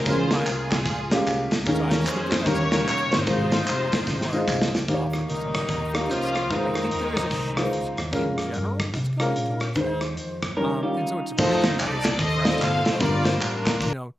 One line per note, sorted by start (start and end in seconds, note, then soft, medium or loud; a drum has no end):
0.04 0.40 C#2 loud
0.04 0.68 C#3 medium
0.04 0.61 G#3 medium
0.04 0.61 A#3 medium
0.04 0.61 C#4 medium
0.04 0.46 F4 medium
0.04 0.61 F4 medium
0.04 0.44 G#4 medium
0.04 0.61 A#4 medium
0.04 0.30 C5 loud
0.04 kick loud
0.04 ride bell medium
0.04 tambourine medium
0.30 0.45 A#4 medium
0.30 snare loud
0.30 ride bell medium
0.30 tambourine medium
0.45 0.80 C2 medium
0.45 1.23 F4 medium
0.45 1.26 G#4 medium
0.45 clap loud
0.45 ride bell medium
0.45 tambourine loud
0.72 kick loud
0.72 snare loud
0.72 clap medium
0.72 ride bell medium
0.72 tambourine medium
0.86 1.20 C#2 loud
0.86 kick loud
0.86 ride bell medium
0.86 tambourine medium
1.11 1.50 G#3 medium
1.11 1.50 A#3 medium
1.11 1.50 C#4 medium
1.11 1.51 F4 medium
1.11 1.51 G4 medium
1.11 snare loud
1.11 ride bell medium
1.11 tambourine medium
1.26 1.48 C2 medium
1.26 clap medium
1.26 ride bell medium
1.26 tambourine medium
1.51 1.64 C#2 medium
1.51 snare loud
1.51 ride bell medium
1.51 tambourine medium
1.66 2.06 D#2 loud
1.66 2.28 D#3 medium
1.66 2.22 G#3 medium
1.66 2.22 A#3 medium
1.66 2.43 C#4 medium
1.66 2.22 C#4 medium
1.66 2.22 D#4 medium
1.66 1.73 G#4 medium
1.66 2.03 A#4 medium
1.66 kick loud
1.66 ride bell medium
1.66 tambourine medium
1.72 2.24 A#4 medium
1.91 snare loud
1.91 ride bell medium
1.91 tambourine medium
2.05 2.41 F2 loud
2.05 2.44 G#4 medium
2.05 2.46 C5 loud
2.05 clap medium
2.05 ride bell medium
2.05 tambourine medium
2.32 kick loud
2.32 snare loud
2.32 clap medium
2.32 ride bell medium
2.32 tambourine medium
2.46 2.81 D#2 medium
2.46 3.08 D#3 medium
2.46 2.67 G3 medium
2.46 2.67 A#3 medium
2.46 2.67 C#4 medium
2.46 2.67 D#4 medium
2.46 3.24 G4 medium
2.46 2.67 A#4 medium
2.46 3.23 A#4 medium
2.46 2.85 C#5 loud
2.46 kick loud
2.46 ride bell medium
2.46 tambourine medium
2.71 3.10 G3 medium
2.71 3.11 A#3 medium
2.71 3.11 C#4 medium
2.71 3.11 D#4 medium
2.71 3.11 A#4 medium
2.71 snare loud
2.71 ride bell medium
2.71 tambourine medium
2.86 3.08 F1 medium
2.86 3.10 C#5 loud
2.86 clap medium
2.86 ride bell medium
2.86 tambourine medium
3.11 3.25 G1 loud
3.11 4.44 D#4 medium
3.11 4.44 F4 medium
3.11 4.48 C5 loud
3.11 snare loud
3.11 ride bell medium
3.11 tambourine medium
3.27 3.61 G#1 loud
3.27 3.89 G#2 medium
3.27 3.82 G#3 medium
3.27 3.82 C4 medium
3.27 3.82 D#4 medium
3.27 3.83 F4 medium
3.27 3.83 C5 medium
3.27 kick loud
3.27 ride bell medium
3.27 tambourine medium
3.52 snare loud
3.52 ride bell medium
3.52 tambourine medium
3.67 4.02 F1 loud
3.67 clap medium
3.67 ride bell medium
3.67 tambourine medium
3.92 kick loud
3.92 snare loud
3.92 ride bell medium
3.92 tambourine medium
4.07 4.42 G#1 medium
4.07 kick loud
4.07 snare medium
4.07 tambourine medium
4.21 snare medium
4.33 4.72 G#3 medium
4.33 4.72 C4 medium
4.33 4.72 D#4 medium
4.33 4.72 F4 medium
4.33 4.72 D#5 medium
4.33 tambourine medium
4.48 4.70 C2 medium
4.48 kick loud
4.48 clap medium
4.48 mid tom medium
4.48 tambourine medium
4.62 snare loud
4.74 4.86 C#2 medium
4.74 snare loud
4.74 tambourine medium
4.88 5.23 D#2 medium
4.88 5.50 D#3 medium
4.88 5.44 A#3 medium
4.88 5.44 D#4 medium
4.88 5.44 G4 medium
4.88 4.95 C5 medium
4.88 kick loud
4.88 closed hi-hat medium
4.94 5.47 C#5 medium
5.13 cross-stick medium
5.13 closed hi-hat medium
5.29 5.63 C#2 medium
5.29 6.06 D#3 medium
5.29 6.06 G3 medium
5.29 6.06 A#3 medium
5.29 6.06 D#4 medium
5.29 closed hi-hat medium
5.54 kick medium
5.54 cross-stick loud
5.54 closed hi-hat medium
5.69 6.10 D#2 medium
5.69 kick loud
5.69 closed hi-hat medium
5.94 6.34 A#3 medium
5.94 6.34 D#4 medium
5.94 5.98 F4 soft
5.94 6.34 D#5 medium
5.94 cross-stick loud
5.94 closed hi-hat medium
5.99 6.36 G4 medium
6.10 6.51 C2 medium
6.10 6.53 F3 medium
6.10 6.48 A#3 medium
6.10 6.48 C#4 medium
6.10 6.51 F4 loud
6.10 closed hi-hat medium
6.35 cross-stick medium
6.35 closed hi-hat medium
6.50 6.85 F2 medium
6.50 7.98 D#3 medium
6.50 7.06 G#3 medium
6.50 7.94 G#3 medium
6.50 7.94 C4 medium
6.50 7.06 D#4 medium
6.50 7.98 D#4 medium
6.50 7.06 F4 medium
6.50 6.57 B4 medium
6.50 kick loud
6.50 closed hi-hat medium
6.56 7.09 C5 medium
6.75 cross-stick medium
6.75 closed hi-hat medium
6.91 7.26 D#2 medium
6.91 closed hi-hat medium
7.17 kick medium
7.17 cross-stick loud
7.17 closed hi-hat medium
7.31 7.66 C2 medium
7.31 kick loud
7.31 closed hi-hat medium
7.57 7.97 G#3 medium
7.57 7.97 D#4 medium
7.57 7.97 F4 medium
7.57 7.61 B4 medium
7.57 cross-stick loud
7.57 closed hi-hat medium
7.63 7.99 C5 medium
7.73 7.94 C#2 medium
7.73 closed hi-hat medium
7.97 8.11 D#2 medium
7.97 cross-stick medium
7.97 closed hi-hat medium
8.12 8.48 F2 medium
8.12 8.69 G#3 medium
8.12 8.69 C#4 medium
8.12 8.69 F4 medium
8.12 8.69 A#4 medium
8.12 kick loud
8.12 closed hi-hat medium
8.38 cross-stick medium
8.38 closed hi-hat medium
8.54 8.88 G2 medium
8.54 closed hi-hat medium
8.80 kick medium
8.80 cross-stick loud
8.80 closed hi-hat medium
8.94 9.35 C3 medium
8.94 kick loud
8.94 closed hi-hat medium
9.20 9.59 G#3 medium
9.20 9.24 C4 soft
9.20 9.59 F4 medium
9.20 9.60 A#4 medium
9.20 cross-stick loud
9.20 closed hi-hat medium
9.25 9.62 C#4 medium
9.35 9.70 A#2 medium
9.35 closed hi-hat medium
9.60 cross-stick medium
9.60 closed hi-hat medium
9.75 10.17 D#2 medium
9.75 10.38 D#3 medium
9.75 10.31 G#3 medium
9.75 10.32 C4 medium
9.75 10.32 D#4 medium
9.75 9.82 B4 medium
9.75 kick loud
9.75 closed hi-hat medium
9.81 10.34 C5 medium
10.01 cross-stick medium
10.01 closed hi-hat soft
10.17 10.51 F2 medium
10.17 closed hi-hat medium
10.42 kick medium
10.42 cross-stick loud
10.42 closed hi-hat medium
10.57 11.19 D#3 medium
10.57 10.77 G3 medium
10.57 10.77 C#4 medium
10.57 10.77 D#4 medium
10.57 10.81 A#4 medium
10.57 10.78 A#4 medium
10.83 11.22 G3 medium
10.83 11.22 C#4 medium
10.83 11.22 D#4 medium
10.83 11.22 F4 medium
10.83 10.97 G4 medium
10.97 11.36 D#4 medium
11.38 11.73 F2 loud
11.38 11.94 A3 medium
11.38 11.94 C4 medium
11.38 12.15 D#4 medium
11.38 11.94 D#4 medium
11.38 11.94 F4 medium
11.38 11.78 A4 medium
11.38 11.76 C5 medium
11.38 11.95 C5 medium
11.38 kick loud
11.38 crash loud
11.38 tambourine medium
11.64 snare loud
11.64 ride bell medium
11.64 tambourine medium
11.79 12.14 C2 medium
11.79 12.19 A4 medium
11.79 12.17 D5 loud
11.79 clap medium
11.79 ride bell medium
11.79 tambourine loud
12.05 kick loud
12.05 snare loud
12.05 clap medium
12.05 ride bell medium
12.05 tambourine medium
12.19 12.54 D#2 medium
12.19 12.97 A4 medium
12.19 12.84 C5 medium
12.19 12.60 D#5 loud
12.19 kick loud
12.19 ride bell medium
12.19 tambourine medium
12.45 12.84 A3 medium
12.45 12.84 C4 medium
12.45 12.84 D#4 medium
12.45 12.84 F4 medium
12.45 12.84 D5 medium
12.45 snare loud
12.45 ride bell medium
12.45 tambourine medium
12.60 12.82 G1 loud
12.60 12.85 F5 loud
12.60 clap medium
12.60 ride bell medium
12.60 tambourine medium
12.85 12.98 F1 loud
12.85 13.00 C5 loud
12.85 snare loud
12.85 ride bell medium
12.85 tambourine medium
13.00 13.35 G1 loud
13.00 13.62 G2 medium
13.00 13.56 G3 medium
13.00 13.56 A#3 medium
13.00 13.56 D4 medium
13.00 13.39 F4 medium
13.00 13.56 F4 medium
13.00 13.38 A#4 medium
13.00 13.56 A#4 medium
13.00 13.24 D5 loud
13.00 kick loud
13.00 ride bell medium
13.00 tambourine medium
13.25 13.41 C5 medium
13.25 snare loud
13.25 ride bell medium
13.25 tambourine medium
13.40 13.75 A1 medium
13.40 13.93 D4 medium
13.40 13.93 F4 medium
13.40 13.93 A#4 medium
13.40 clap loud
13.40 ride bell medium
13.40 tambourine loud
13.66 kick loud
13.66 snare loud
13.66 clap medium
13.66 ride bell medium
13.66 tambourine medium
13.81 13.93 A#1 loud
13.81 kick loud
13.81 ride bell medium
13.81 tambourine medium